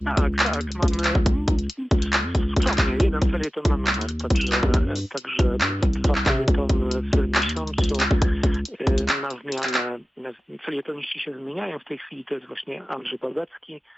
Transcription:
Already playing: 808-style bass C#2
0.17 808-style bass C#2, kick, closed hi-hat
0.39 clap, closed hi-hat
0.46 808-style bass D#2, closed hi-hat
0.53 closed hi-hat
0.61 closed hi-hat
0.66 808-style bass C#2
0.72 closed hi-hat
0.82 808-style bass C#2, kick, closed hi-hat
0.88 closed hi-hat
0.93 closed hi-hat
0.99 closed hi-hat
1.04 clap, closed hi-hat
1.15 808-style bass C#2, kick
1.26 kick, closed hi-hat
1.48 808-style bass C#2, kick, closed hi-hat, open hi-hat
1.59 closed hi-hat
1.70 closed hi-hat
1.91 808-style bass C#2, kick, closed hi-hat
2.02 closed hi-hat
2.13 clap, closed hi-hat
2.24 808-style bass F2
2.35 808-style bass C#2, kick, closed hi-hat
2.56 808-style bass C#2, kick, closed hi-hat
2.62 closed hi-hat
2.67 clap, closed hi-hat
2.73 closed hi-hat
2.78 808-style bass C#2, kick, clap, closed hi-hat
3.00 808-style bass C2, kick, closed hi-hat
3.22 808-style bass C2, kick, closed hi-hat
3.44 closed hi-hat
3.65 808-style bass C2, kick, closed hi-hat
3.87 clap, closed hi-hat
3.94 808-style bass D#2, closed hi-hat
4.01 closed hi-hat
4.09 closed hi-hat
4.20 closed hi-hat
4.30 808-style bass C2, kick, closed hi-hat
4.36 closed hi-hat
4.41 closed hi-hat
4.47 closed hi-hat
4.52 clap, closed hi-hat
4.63 808-style bass D#2, kick
4.74 kick, closed hi-hat
4.85 808-style bass G2
4.96 open hi-hat
5.17 closed hi-hat
5.39 808-style bass C2, kick, closed hi-hat
5.61 808-style bass G2, clap, closed hi-hat
5.83 808-style bass C2, kick, closed hi-hat
5.93 closed hi-hat
6.04 808-style bass C2, kick, closed hi-hat
6.15 clap
6.26 808-style bass C3, kick, clap, closed hi-hat
6.48 808-style bass C#2, kick, closed hi-hat
6.69 808-style bass C#2, kick, closed hi-hat
6.91 closed hi-hat
7.13 808-style bass C#2, kick, closed hi-hat
7.35 clap, closed hi-hat
7.42 808-style bass D#2, closed hi-hat
7.49 closed hi-hat
7.57 closed hi-hat
7.62 808-style bass C#2
7.67 closed hi-hat
7.78 808-style bass C#2, kick, closed hi-hat
7.84 closed hi-hat
7.89 closed hi-hat
7.95 closed hi-hat
8.00 clap, closed hi-hat
8.11 808-style bass C#2, kick
8.22 808-style bass C#2, kick, closed hi-hat
8.43 808-style bass C#2, kick, closed hi-hat, open hi-hat
8.54 closed hi-hat
8.65 closed hi-hat
8.87 808-style bass C#2, kick, closed hi-hat
8.98 closed hi-hat
9.09 clap, closed hi-hat
9.30 closed hi-hat
9.52 closed hi-hat
9.58 closed hi-hat
9.63 clap, closed hi-hat
9.68 closed hi-hat
9.74 clap, closed hi-hat
9.96 closed hi-hat
10.39 closed hi-hat
10.61 closed hi-hat
10.66 closed hi-hat
10.72 closed hi-hat
10.77 closed hi-hat
10.83 closed hi-hat
10.90 closed hi-hat
10.97 closed hi-hat
11.04 closed hi-hat
11.12 closed hi-hat
11.19 closed hi-hat
11.26 closed hi-hat
11.33 closed hi-hat
11.41 closed hi-hat
11.48 closed hi-hat
11.69 closed hi-hat
11.91 closed hi-hat
12.13 closed hi-hat
12.35 closed hi-hat
12.42 closed hi-hat
12.49 closed hi-hat
12.56 closed hi-hat
12.78 closed hi-hat
12.85 closed hi-hat
12.93 closed hi-hat
13.00 closed hi-hat
13.07 closed hi-hat
13.14 closed hi-hat
13.22 closed hi-hat
13.43 closed hi-hat

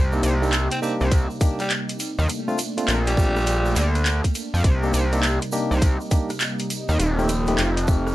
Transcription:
Already playing: analog synth bass C2, analog synth pad C3 G3 A#3 D#4
0.12 tine electric piano A#3 D4 D#4 G4, shaker
0.23 analog synth bass C2, closed hi-hat, shaker
0.42 tine electric piano A#3 D4 D#4 G4, shaker
0.53 clap, closed hi-hat, shaker
0.71 tenor saxophone C4, closed hi-hat, shaker
0.82 tine electric piano A#3 D4 D#4 G4, tenor saxophone C4, shaker
1.01 analog synth bass C2, shaker
1.12 kick, closed hi-hat, shaker
1.30 shaker
1.41 tine electric piano A#3 D4 D#4 G4, kick, closed hi-hat, shaker
1.59 tenor saxophone G3, cross-stick, closed hi-hat, shaker
1.70 clap, closed hi-hat, shaker
1.89 closed hi-hat, shaker
2.00 closed hi-hat, shaker
2.19 analog synth bass D#2, shaker
2.29 analog synth pad A3 D4, closed hi-hat, shaker
2.48 tine electric piano A3 C4 D4 F4, shaker
2.58 closed hi-hat, shaker
2.77 tine electric piano A3 C4 D4 F4, closed hi-hat, shaker
2.88 analog synth bass A#1, clap, closed hi-hat, shaker
3.07 tenor saxophone G3, closed hi-hat, shaker
3.17 tine electric piano A3 C4 D4 F4, kick, shaker
3.36 cross-stick, shaker
3.47 closed hi-hat, shaker
3.65 cross-stick, shaker
3.76 analog synth bass D2, clap, closed hi-hat, shaker
3.95 cross-stick, closed hi-hat, shaker
4.06 clap, closed hi-hat, shaker
4.24 kick, closed hi-hat, shaker
4.35 closed hi-hat, shaker
4.54 analog synth bass F2, shaker
4.64 analog synth bass C2, analog synth pad C3 G3 D#4, kick, closed hi-hat, shaker
4.83 tine electric piano A#3 D4 D#4 G4, shaker
4.94 analog synth bass C2, closed hi-hat, shaker
5.13 tine electric piano A#3 D4 D#4 G4, closed hi-hat, shaker
5.23 clap, closed hi-hat, shaker
5.42 closed hi-hat, shaker
5.52 tine electric piano A#3 D4 D#4 G4, shaker
5.71 analog synth bass C2, shaker
5.82 kick, closed hi-hat, shaker
6.00 shaker
6.11 tine electric piano A#3 D4 D#4 G4, kick, closed hi-hat, shaker
6.30 cross-stick, closed hi-hat, shaker
6.40 clap, closed hi-hat, shaker
6.59 closed hi-hat, shaker
6.70 closed hi-hat, shaker
6.89 analog synth bass D#2, shaker
6.99 analog synth bass D#1, analog synth pad F3 C4 A4, closed hi-hat, shaker
7.19 tine electric piano A3 C4 D#4 G4, shaker
7.29 closed hi-hat, shaker
7.47 tine electric piano A3 C4 D#4 G4, closed hi-hat, shaker
7.58 analog synth bass F1, clap, closed hi-hat, shaker
7.77 closed hi-hat, shaker
7.88 tine electric piano A3 C4 D#4 G4, kick, shaker
8.07 cross-stick, shaker

